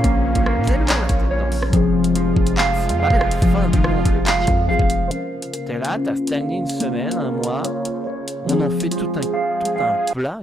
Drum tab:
HH |x--x--x-x-x---o-|x--xx--x---x---x|x--x--x-x-x---x-|x--xx--x---x---x|
CP |--------x-------|--------x-------|--------x-------|----------------|
SD |----r----------r|--------------r-|----r-----------|----------------|
BD |o--o--o---o-----|o-----o------o--|o--o--o---o--o--|----------------|

HH |x--x--x-x-x---x-|x--xx--x---x---x|
CP |----------------|----------------|
SD |----------------|----------------|
BD |----------------|----------------|